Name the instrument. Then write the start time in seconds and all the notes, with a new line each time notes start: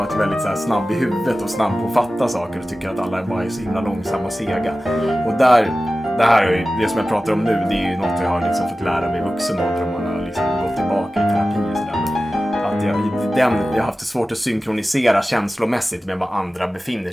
upright piano
0.10 D#3 G4 D5 D6
0.31 D#5 D#6
0.50 A#3 D#4 G4
0.72 C5 A5 C6
0.91 F3 A4
1.11 A#4 A#5
1.30 A3 D#4 F4
1.52 C5 C6
1.69 A#2 D4 A#4 F5 A#5
2.08 A#3 D4 F4
2.48 F2
2.89 A#3 D4 F4
3.26 A#2 D4
3.66 D2 D3
4.05 C2 C3 A#4 D5 F5
4.28 D5
4.47 D2 D3 F5
4.85 D#2 G4 C5 D#5
5.08 F5
5.26 G3 C4 G4
5.48 G5
5.65 D#2 A5
5.87 G5
6.04 G3 C4 G4 F5
6.27 C#5 E5 G5
6.44 E2
6.66 A#5
6.83 A#3 C#4 E4 A5
7.05 G5
7.23 E3
7.46 F5
7.62 A#3 C#4 E4
7.84 G5
8.02 F2 D#5 F5 A5
8.24 G5
8.41 A3 C4 D#4 F5
8.61 G5
8.80 C2
9.01 F5
9.20 A3 C4 D#4
9.40 D#5
9.58 F2 A4 C5 F5
9.98 A3 C4 D#4
10.35 C2 D#5 F5 A5
10.58 F5
10.77 A3 C4 D#4 G5
11.16 G#2 F5
11.35 G5
11.55 G#3 C4 D#4
11.75 G#5
11.94 D#2 A#5
12.15 G#5
12.33 G#3 C4 D#4 G5
12.53 B4 D#5 G#5
12.72 G#2
12.94 B5
13.12 G#3 B3 D#4
13.32 G5
13.50 D#2 B4 D#5 G#5
13.72 G5